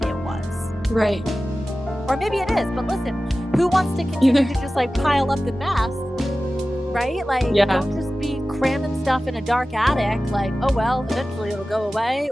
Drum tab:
HH |xxxxxx|xxxxxx|xxxxxx|xxxxxx|
SD |---o--|---o--|---o--|---o--|
BD |o-o---|o-o--o|o-o---|o-----|

HH |xxxxxx|
SD |---o--|
BD |o-o---|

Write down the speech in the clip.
it was right or maybe it is but listen who wants to continue to just like pile up the mess right? Like yeah. don't just be cramming stuff in a dark attic like oh well eventually it'll go away